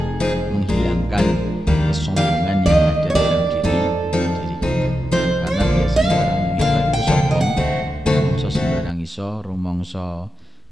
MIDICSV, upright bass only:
0, 0, Header, 1, 2, 480
1, 0, Start_track
1, 0, Tempo, 490998
1, 1633, Time_signature, 4, 2, 24, 8
1, 8702, End_track
2, 0, Start_track
2, 0, Title_t, "Upright bass"
2, 0, Program_c, 0, 32
2, 0, Note_on_c, 0, 29, 71
2, 477, Note_off_c, 0, 29, 0
2, 669, Note_on_c, 0, 34, 75
2, 1439, Note_off_c, 0, 34, 0
2, 1632, Note_on_c, 0, 39, 78
2, 2400, Note_off_c, 0, 39, 0
2, 2596, Note_on_c, 0, 38, 72
2, 3003, Note_off_c, 0, 38, 0
2, 3072, Note_on_c, 0, 39, 67
2, 3481, Note_off_c, 0, 39, 0
2, 3554, Note_on_c, 0, 41, 78
2, 4322, Note_off_c, 0, 41, 0
2, 4515, Note_on_c, 0, 36, 67
2, 5283, Note_off_c, 0, 36, 0
2, 5473, Note_on_c, 0, 34, 68
2, 5857, Note_off_c, 0, 34, 0
2, 5955, Note_on_c, 0, 33, 60
2, 6362, Note_off_c, 0, 33, 0
2, 6435, Note_on_c, 0, 34, 71
2, 6842, Note_off_c, 0, 34, 0
2, 6914, Note_on_c, 0, 36, 65
2, 7322, Note_off_c, 0, 36, 0
2, 7395, Note_on_c, 0, 38, 68
2, 7778, Note_off_c, 0, 38, 0
2, 7873, Note_on_c, 0, 36, 68
2, 8281, Note_off_c, 0, 36, 0
2, 8355, Note_on_c, 0, 34, 69
2, 8702, Note_off_c, 0, 34, 0
2, 8702, End_track
0, 0, End_of_file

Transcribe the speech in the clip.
menghilangkan kesombongan yang ada dalam diri diri kita. Karena biasanya orang yang hebat itu sombong, rumongso sembarang iso, rumongso